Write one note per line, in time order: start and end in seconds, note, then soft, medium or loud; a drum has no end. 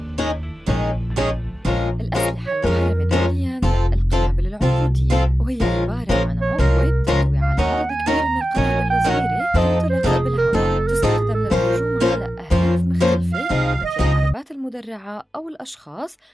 0.00 0.47 D#2 medium
0.18 0.30 D#3 medium
0.18 0.30 G#3 medium
0.18 0.30 C#4 medium
0.18 0.30 D#4 medium
0.18 0.30 G#4 medium
0.67 1.46 A#1 medium
0.67 0.89 D#3 medium
0.67 0.90 G#3 medium
0.67 0.90 C#4 medium
0.67 0.90 D#4 medium
0.67 0.90 G#4 medium
1.18 1.29 D#3 medium
1.18 1.29 G#3 medium
1.18 1.29 C#4 medium
1.18 1.29 D#4 loud
1.18 1.29 G#4 medium
1.65 2.44 A#1 medium
1.65 1.88 F3 medium
1.65 1.88 G#3 medium
1.65 1.89 C#4 medium
1.65 1.89 F4 medium
1.65 1.89 A#4 medium
2.15 2.27 F3 medium
2.15 2.27 G#3 medium
2.15 2.27 C#4 medium
2.15 2.27 F4 medium
2.15 2.27 A#4 medium
2.47 2.67 C#5 medium
2.62 3.43 F2 medium
2.62 2.85 F3 medium
2.62 2.86 G#3 medium
2.62 2.86 C#4 medium
2.62 2.86 F4 medium
2.62 2.86 A#4 medium
2.62 3.14 A#4 medium
2.68 2.88 C#4 medium
3.11 3.24 F3 medium
3.11 3.25 G#3 medium
3.11 3.25 C#4 medium
3.11 3.25 F4 medium
3.11 3.25 A#4 medium
3.62 4.42 F1 medium
3.62 3.85 F3 medium
3.62 3.85 C4 medium
3.62 3.85 F4 medium
3.62 3.86 A4 medium
4.13 4.24 F3 medium
4.13 4.24 C4 medium
4.13 4.24 F4 medium
4.13 4.24 A4 medium
4.61 5.40 C2 medium
4.61 4.84 F3 medium
4.61 4.84 C4 medium
4.61 4.84 F4 medium
4.61 4.84 A4 medium
5.11 5.23 F3 medium
5.11 5.23 C4 medium
5.11 5.23 F4 medium
5.11 5.23 A4 medium
5.60 6.00 A#1 medium
5.60 5.82 F3 medium
5.60 5.83 G#3 medium
5.60 5.82 C#4 medium
5.60 5.83 F4 medium
5.60 5.83 A#4 medium
6.09 6.51 A#1 medium
6.09 6.21 F3 medium
6.09 6.21 G#3 medium
6.09 6.21 C#4 medium
6.09 6.21 F4 medium
6.09 6.21 A#4 medium
6.41 6.61 C#5 medium
6.58 7.01 C2 medium
6.58 6.81 F3 medium
6.58 6.81 G#3 medium
6.58 6.81 C#4 medium
6.58 6.81 F4 medium
6.58 7.08 A#4 medium
6.58 6.81 A#4 medium
7.07 7.50 C#2 medium
7.07 7.19 F3 medium
7.07 7.20 G#3 medium
7.07 7.20 C#4 medium
7.07 7.20 F4 medium
7.07 7.20 A#4 loud
7.42 7.60 F5 medium
7.57 8.37 D#2 medium
7.57 7.79 D#3 medium
7.57 7.80 F#3 medium
7.57 7.80 C#4 medium
7.57 7.80 D#4 medium
7.57 7.80 A#4 medium
7.57 7.91 F#5 medium
7.90 8.09 G#5 loud
8.07 8.19 D#3 medium
8.07 8.19 F#3 medium
8.07 8.19 C#4 medium
8.07 8.19 D#4 medium
8.07 8.19 A#4 medium
8.07 8.43 A#5 loud
8.41 8.59 G5 medium
8.56 9.35 A#1 medium
8.56 8.79 D#3 medium
8.56 8.79 F#3 medium
8.56 8.79 C#4 medium
8.56 8.79 D#4 medium
8.56 8.79 A#4 medium
8.56 8.89 G#5 loud
8.90 9.11 G5 medium
9.05 9.17 D#3 medium
9.05 9.18 F#3 loud
9.05 9.18 C#4 medium
9.05 9.18 D#4 medium
9.05 9.18 A#4 loud
9.09 9.42 F#5 medium
9.40 9.59 F5 loud
9.54 9.94 F2 medium
9.54 9.77 F3 medium
9.54 9.77 C4 medium
9.54 9.78 D#4 medium
9.54 9.78 A4 medium
9.54 9.89 D#5 medium
9.90 10.07 C5 loud
10.04 10.46 F1 medium
10.04 10.16 F3 medium
10.04 10.17 C4 medium
10.04 10.17 D#4 medium
10.04 10.37 G#4 medium
10.04 10.17 A4 medium
10.37 10.57 A#4 loud
10.53 10.95 F#1 medium
10.53 10.76 F3 medium
10.53 10.76 C4 medium
10.53 10.76 D#4 medium
10.53 10.76 A4 medium
10.53 10.89 A4 medium
10.87 11.05 A#4 loud
11.02 11.45 A1 medium
11.02 11.14 F3 medium
11.02 11.15 C4 medium
11.02 11.15 D#4 medium
11.02 11.34 G#4 medium
11.02 11.15 A4 loud
11.34 11.55 A4 medium
11.50 12.31 A#1 medium
11.50 11.73 F3 medium
11.50 11.74 A#3 medium
11.50 11.74 C#4 medium
11.50 11.74 F4 medium
11.50 12.52 A#4 medium
11.50 11.74 C5 medium
12.01 12.13 F3 medium
12.01 12.13 A#3 medium
12.01 12.13 C#4 medium
12.01 12.13 F4 medium
12.01 12.14 C5 loud
12.50 13.30 F2 medium
12.50 12.73 F3 medium
12.50 12.73 A#3 medium
12.50 12.73 C#4 medium
12.50 12.74 F4 medium
12.50 12.74 C5 medium
13.01 13.12 F3 medium
13.01 13.13 A#3 medium
13.01 13.13 C#4 medium
13.01 13.13 F4 medium
13.01 13.13 C5 loud
13.33 13.84 F5 medium
13.49 13.80 C2 medium
13.49 13.72 F3 medium
13.49 13.72 C4 medium
13.49 13.72 D#4 medium
13.49 13.73 G#4 medium
13.82 14.29 D#5 medium
13.82 muted upright bass stroke soft
13.99 14.34 C#2 medium
13.99 14.11 F3 medium
13.99 14.11 C4 medium
13.99 14.12 D#4 medium
13.99 14.12 G#4 medium